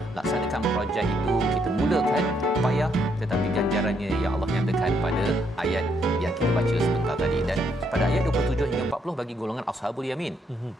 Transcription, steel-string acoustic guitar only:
0.24 D3 F#3 A3 C#4 F#4
0.63 D3 F#3 A3 C#4 F#4
1.01 D3 F#3 A3 C#4 F#4
1.40 D3 F#3 A3 C#4 F#4
1.78 D3 F#3 A3 D4 F#4 B4
2.16 D3 F#3 A3 D4 F#4 B4
2.55 D3 F#3 A3 D4 F#4 B4
2.93 D3 F#3 A3 D4 F#4 B4
3.33 G3 B3 E4 G4
3.71 G3 B3 E4 G4
4.10 G3 B3 E4 G4
4.48 G3 B3 E4 G4
4.87 C#3 E3 A3 C#4 A4
5.25 C#3 E3 A3 C#4 A4
5.64 C#3 E3 A3 C#4 A4
6.02 C#3 E3 A3 C#4 A4
6.41 C3 F3 A#3 D4 A#4
6.79 C3 F3 A#3 D4 A#4
7.18 C3 F3 A#3 D4 A#4
7.56 C3 F3 A#3 D4 A#4
7.94 B2 F#3 A3 D4 F#4
8.33 B2 F#3 A3 D4 F#4
8.72 B2 F#3 A3 D4 F#4

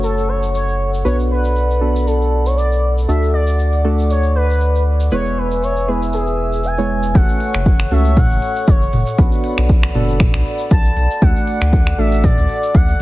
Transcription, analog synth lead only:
0.03 A4
0.29 C#5
0.54 C#5
1.05 C#5
1.30 B4
2.06 A4
2.46 C#5
2.57 D5
3.08 E5
3.34 D5
4.10 C#5
4.35 B4
5.13 C#5
5.38 B4
5.63 C#5
5.88 B4
6.13 G#4
6.65 G#5
7.15 F#5
7.93 E5
8.18 F#5
8.68 C#5
10.72 A5
11.23 F#5
11.98 E5
12.24 D5
12.75 F#5

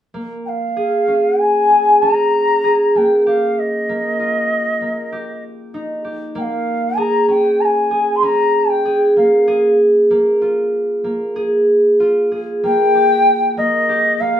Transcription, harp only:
0.14 A#3
0.76 G#4
1.08 C#4
1.70 G#4
2.02 C#4
2.64 G#4
2.95 A#3
3.27 G4
3.89 A#3
4.20 F4
4.81 A#3
5.12 G4
5.74 D#4
6.05 G4
6.35 A#3
6.97 G#4
7.28 C#4
7.91 G#4
8.22 C#4
8.85 G#4
9.17 A#3
9.48 G#4
10.11 A#3
10.42 F4
11.04 A#3
11.36 G#4
12.00 F4
12.32 G#4
12.64 A#3
12.95 G4
13.57 A#3
13.89 G4
14.21 A#3

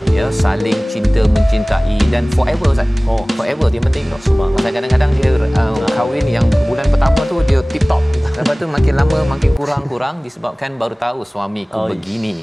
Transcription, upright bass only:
0.07 A1
1.04 G1
1.69 E1
2.01 D2
2.33 G#1
2.65 G1
3.62 F1
4.27 E1
4.91 C#2
5.23 C2
6.20 A#1
6.85 F1
7.38 A1
7.50 D#2
7.82 D2
8.78 C2
9.43 G1

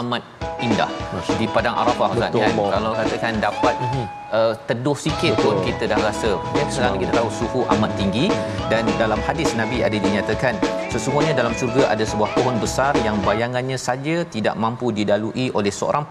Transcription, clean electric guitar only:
0.59 G4
0.72 B4
0.89 D5
1.46 B4
1.59 D5
1.76 B4
1.88 G#4
2.64 E5
2.77 C#5
2.93 E5
3.06 F#5
3.52 A5
3.80 A5
3.92 G#5
5.08 E5
5.39 C#5
5.67 B4
5.84 G#4
6.15 B4
8.58 E5
8.88 C#5
9.16 B4
9.34 G#4
9.63 A4
10.79 G4
11.09 A4
11.21 B4
11.39 E5
11.50 B4
11.68 E5
11.79 E5
12.25 G#4 E5
12.37 E5 G5
12.54 E5
13.23 G#4 E5

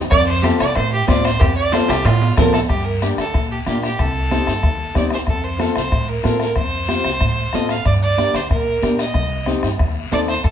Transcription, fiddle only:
0.10 D5
0.27 C5
0.43 G4
0.59 D5
0.76 C5
0.93 G4
1.08 D5
1.24 C5
1.40 G4
1.56 D5
1.73 C5
1.89 G4
2.06 F4
2.37 A#4
2.53 A4
2.69 G4
2.85 A#4
3.02 G4
3.19 A4
3.52 G4
3.66 G4
3.84 G4
4.00 A4
4.97 D5
5.14 C5
5.29 A4
5.44 C5
5.61 A4
5.77 C5
6.08 A#4
6.24 A#4
6.41 A#4
6.56 C5
7.55 D#5
7.71 F5
7.86 D5
8.02 D5
8.36 C5
8.51 A#4
9.00 D#5
10.13 D5
10.29 C5
10.44 A4

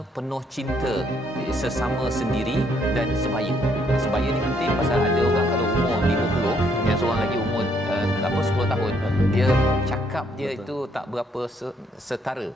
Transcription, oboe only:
0.67 C5
1.76 C5
2.81 C5
3.88 C5
4.95 C5
6.02 C5
7.16 A#4
7.74 D5
8.32 A#4
8.76 G#4
8.89 G4
9.49 D#5

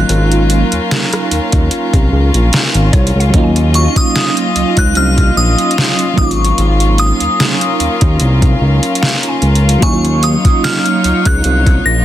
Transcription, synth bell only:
Already playing: F#6
3.75 C#6
3.97 D#6
4.78 F#6
4.97 F6
5.37 D#6
6.18 C#6
6.99 D#6
9.83 C#6
10.24 D#6
10.64 F6
11.27 F#6
11.86 A#6

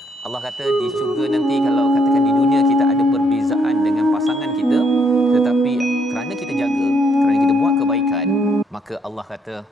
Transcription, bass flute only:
0.63 G#4
0.80 F#4
0.93 G#4
1.05 F#4
1.16 D#4
1.28 D#4
1.42 C#4
3.50 D#4
4.63 B3
6.49 C#4
8.24 G#3

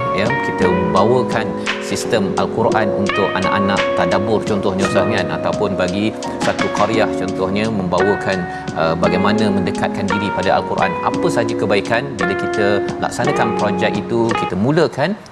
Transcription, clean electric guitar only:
Already playing: C#5
0.30 A#4
0.65 B4
3.09 D#5
3.44 C#5
3.79 C#5
4.85 D#5
6.61 C#5
8.01 F#4
9.06 G#4
10.12 A#4
10.82 B4
12.23 F4
13.27 G#4
14.35 G#4

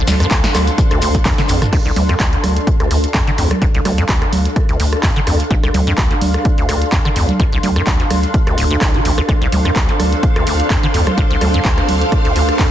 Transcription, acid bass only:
0.07 D2
0.20 F2
0.44 D2
0.91 D2
1.02 D2
1.25 F2
1.38 D3
1.49 F2
1.73 D2
1.85 C2
1.96 D2
2.09 F2
2.33 D2
2.80 D2
2.91 D2
3.14 F2
3.27 D3
3.38 F2
3.62 D2
3.75 C2
3.85 D2
3.98 F2
4.22 D2
4.69 D2
4.80 D2
5.03 F2
5.16 D3
5.27 F2
5.51 D2
5.63 C2
5.74 D2
5.87 F2
6.11 D2
6.58 D2
6.69 D2
6.92 F2
7.05 D3
7.16 F2
7.40 D2
7.53 C2
7.63 D2
7.76 F2
8.00 D2
8.47 D2
8.58 D1
8.71 D2
8.81 C2
8.94 D3
9.05 D2
9.18 D2
9.29 D2
9.42 C2
9.52 D2
9.65 F2
9.89 D2
10.36 D2
10.47 D2
10.70 F2
10.83 D3
10.94 F2
11.18 D2
11.30 C2
11.41 D2
11.54 F2
11.78 D2
12.25 D2
12.36 D2
12.59 F2

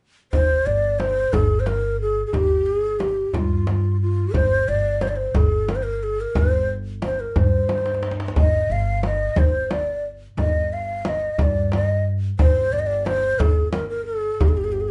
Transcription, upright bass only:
0.33 G1
0.67 G1
1.33 G1
2.34 G1
3.34 G2
4.35 G1
4.68 G1
5.36 G1
6.36 G1
7.36 G2
8.36 G1
8.70 G1
9.36 G1
10.37 G1
11.39 G2
12.40 G1
12.73 G1
13.40 G1
14.40 G1

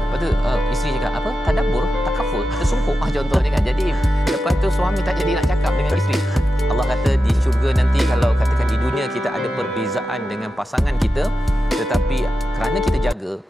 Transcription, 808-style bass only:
Already playing: D1
0.32 D1
1.48 D1
2.41 A1
2.64 D1
3.11 C1
3.22 D1
3.34 G1
3.57 F1
4.04 G1
4.50 G1
5.43 G1
5.90 G2
6.36 G1
7.06 C2
7.30 C2
7.76 C2
8.22 C2
10.78 D1
11.02 C1
11.48 D1
11.94 D1
12.88 D1

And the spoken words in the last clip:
Lepas tu uh, isteri cakap apa? Tadabbur? Takaful tersungkuk? Ah contohnya kan. Jadi lepas tu suami tak jadi nak cakap dengan isteri Allah kata di syurga nanti kalau katakan di dunia kita ada perbezaan dengan pasangan kita tetapi kerana kita jaga